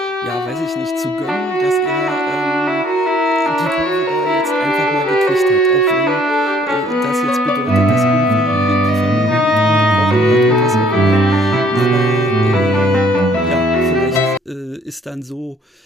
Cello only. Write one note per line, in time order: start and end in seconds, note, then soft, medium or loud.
7.68 7.89 G2 loud
7.88 8.28 B2 medium
8.29 8.37 A2 medium
8.49 9.11 G2 medium
9.09 9.29 A2 medium
9.29 9.38 B2 medium
9.50 9.92 A2 medium
9.90 10.13 G2 medium
10.11 10.33 A2 medium
10.32 10.71 B2 medium
10.72 10.80 A2 medium
10.92 11.52 G2 loud
11.53 11.61 C3 medium
11.73 12.32 B2 medium
12.33 12.55 A2 medium
12.53 13.13 G2 medium
13.14 13.22 F#2 medium
13.34 14.13 E2 medium
14.15 14.37 C3 medium